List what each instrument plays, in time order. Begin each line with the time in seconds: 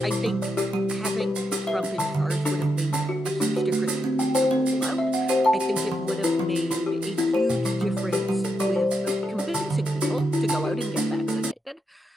Already playing: kalimba B2 G4 C5
0.11 kalimba G3, maracas
0.26 kalimba G3
0.42 kalimba D5, maracas
0.57 kalimba G4 D5, maracas
0.73 kalimba G3 G4
0.89 maracas
1.05 kalimba G3 G4, maracas
1.20 kalimba B4
1.36 kalimba C5, maracas
1.52 kalimba D4 G4, maracas
1.67 kalimba B4 E5
1.83 kalimba D4, maracas
1.98 kalimba D3, maracas
2.15 kalimba D3
2.30 kalimba A4, maracas
2.45 kalimba D4 A4, maracas
2.62 kalimba D3 D4
2.78 maracas
2.93 kalimba D3 D4, maracas
3.09 kalimba F#4
3.25 kalimba G4, maracas
3.40 kalimba A3 D4, maracas
3.56 kalimba F#4 B4
3.72 kalimba A3, maracas
3.88 kalimba C4, maracas
4.04 kalimba C4
4.19 kalimba G5, maracas
4.35 kalimba C5 G5, maracas
4.51 kalimba C4 C5
4.66 maracas
4.82 kalimba C4 C5, maracas
4.98 kalimba E5
5.13 kalimba F#5, maracas
5.29 kalimba G4 C5, maracas
5.45 kalimba E5 A5
5.60 kalimba G4, maracas
5.76 kalimba E3, maracas
5.92 kalimba E3
6.08 kalimba B4, maracas
6.24 kalimba E4 B4, maracas
6.39 kalimba E3 E4
6.56 maracas
6.71 kalimba E3 E4, maracas
6.86 kalimba G4
7.02 kalimba A4, maracas
7.18 kalimba B3 E4, maracas
7.33 kalimba G4 C5
7.50 kalimba B2, maracas
7.65 kalimba G3, maracas
7.81 kalimba G3
7.97 kalimba D5, maracas
8.13 kalimba G4 A4 B4, maracas
8.29 kalimba G3 G4
8.44 kalimba A4, maracas
8.60 kalimba G3 G4 D5, maracas
8.76 kalimba C5
8.91 kalimba E5, maracas
9.07 kalimba D4 G4, maracas
9.23 kalimba A4
9.38 kalimba D4 D5, maracas
9.54 kalimba D3, maracas
9.70 kalimba D3
9.86 kalimba A4, maracas
10.01 kalimba D4 E4 F#4, maracas
10.18 kalimba D3
10.33 kalimba E4, maracas
10.49 kalimba D3 D4 A4, maracas
10.65 kalimba G4
10.81 kalimba B4, maracas
10.96 kalimba A3 D4, maracas
11.12 kalimba E4
11.28 kalimba A3 A4, maracas
11.43 kalimba C4, maracas